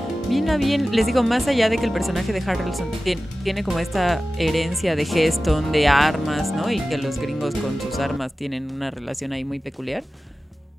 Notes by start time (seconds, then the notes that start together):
Already playing: G#3 A#3 C4 D4 F4
0.09 F2 F4, ride
0.23 G2, kick, ride
0.48 kick, ride
0.61 G#2 G4, kick, snare, hi-hat pedal, ride
0.87 G#4, ride
0.99 D#2 G3 A#3 C#4 D#4 F4, kick, ride
1.25 D#2, ride
1.38 F2, kick, snare, hi-hat pedal, ride
1.64 ride
1.77 C#2 A#4, kick, ride
2.02 G4, ride
2.15 C2, kick, snare, hi-hat pedal, ride
2.41 ride
2.53 A#1 G#3 A#3 C4 D4 F4 G#4, kick, ride
2.79 A#4, ride
2.92 G#1, kick, snare, hi-hat pedal, ride
3.17 ride
3.31 C2, kick, ride
3.56 ride
3.69 A#1 C5, kick, snare, hi-hat pedal, ride
3.94 G#4, ride
4.08 D2, kick, ride
4.34 ride
4.47 D#2 A#4, kick, snare, hi-hat pedal, ride
4.71 C5, ride
4.85 F2
4.98 snare
5.09 G#3 A#3 C4 D4 F4, snare
5.24 D2, snare, hi-hat pedal
5.49 kick, crash
5.62 D#2 G3 A#3 C#4 D#4 F4, kick, snare
5.87 D#2, kick, ride
6.00 F2, kick, snare, hi-hat pedal, ride
6.25 ride
6.39 G2 G5, kick, ride
6.54 G#5
6.64 G5, ride
6.77 C3 F5, kick, snare, hi-hat pedal, ride
7.02 C#5, ride
7.16 A#2 C5, kick, ride
7.41 F4, ride
7.54 G#2 G#4, kick, snare, hi-hat pedal, ride
7.68 snare
7.79 G#2 C5, snare, ride
7.91 F2 G#3 A#3 C4 D4 F4 D5, kick, ride